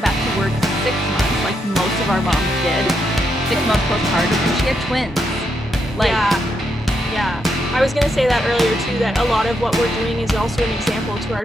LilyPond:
<<
  \new Staff \with { instrumentName = "Tonewheel organ" } { \time 4/4 \key d \minor \tempo 4 = 105 << { <d' e''>4 g4 e''2 | <c' d''>4 <d' e''>8 <f' g''>4 <d' e''>4. | r1 | r1 |
r1 | } \\ { a'1 | g'4 a'8 c''4 a'4. | r1 | r1 |
r1 | } >> }
  \new Staff \with { instrumentName = "Distorted electric guitar" } { \clef bass \time 4/4 \key d \minor <d, a, d>8 <d, a,>8 <g, d g>4 <d, a, d>8 r8 <a, e a>8 <d, a,>8 | <c g c'>4 <a, e a>8 <f, c f>4 <d, a, d>4 <e, b, e>8 | r1 | r1 |
r1 | }
  \new Staff \with { instrumentName = "Distorted electric guitar" } { \clef bass \time 4/4 \key d \minor <d, a, d>8 <d, a,>8 <g, d g>4 <d, a, d>8 r8 <a, e a>8 <d, a,>8 | <c g c'>4 <a, e a>8 <f, c f>4 <d, a, d>4 <e, b, e>8 | <d, a, d>8 <d, a,>8 <d, a, d>8 <d, a,>8 <d, a,>8 <d, a, d>8 <d, a,>8 <d, a,>8 | <d, a, d>8 <d, a,>8 <d, a, d>8 <d, a,>8 <d, a,>8 <d, a, d>8 <c g c'>8 <c g>8 |
<d, a, d>8 <d, a,>8 <d, a, d>8 <d, a,>8 <d, a,>8 <d, a, d>8 <d, a,>8 <d, a,>8 | }
  \new Staff \with { instrumentName = "Fingered electric bass" } { \clef bass \time 4/4 \key d \minor d,,8 d,,8 g,,4 d,,8 r8 a,,8 d,,8 | c,4 a,,8 f,,4 d,,4 e,,8 | d,,8 d,,8 d,,8 d,,8 d,,8 d,,8 d,,8 d,,8 | d,,8 d,,8 f,,4 d,8 g,,8 c,8 c,8 |
d,,8 d,,8 d,,8 d,,8 d,,8 d,,8 d,,8 d,,8 | }
  \new DrumStaff \with { instrumentName = "Drums" } \drummode { \time 4/4 <hho bd>4 <hho sn>4 <hho bd>4 <hho sn>4 | <hho bd>4 <hho sn>8 bd8 hho8 bd8 sn16 sn16 sn16 sn16 | <hho bd>4 <hho sn>4 <hho bd>8 bd8 <hho sn>4 | <hho bd>4 <hho sn>4 <hho bd>8 <bd sn>8 <hho sn>4 |
<hho bd>4 <hho sn>4 <hho bd>8 bd8 <hho sn>4 | }
>>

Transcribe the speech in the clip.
back to work six months, like most of our moms did, six months postpartum, and she had twins. Like, yeah. Yeah. I was going to say that earlier too, that a lot of what we're doing is also an example to our